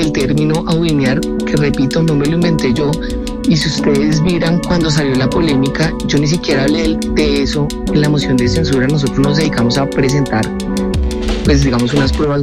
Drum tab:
RD |----------------|----------------|----------------|----------------|
HH |x-x-x-x-x-x-x-x-|x-x-x-x-x-x-x-x-|x-x-x-x-x-x-x-x-|x-x-x-x-x-x-x-x-|
SD |----------------|----------------|----------------|----------------|
BD |----------------|----------------|----------------|----------------|

RD |----------------|----------------|----------------|----------------|
HH |x-x-x-x-x-x-x-x-|x-x-x-x-x-x-x-x-|x-x-x-x-x-x-x-x-|x-x-x-x-x-x-x-x-|
SD |----------------|----------------|----------------|----------------|
BD |----------------|----------------|----------------|----------------|

RD |xxx-x-x-x-x-x-x-|
HH |x-x-x-x-x-x-x-x-|
SD |---ooo-o---oo-o-|
BD |o-----o------o--|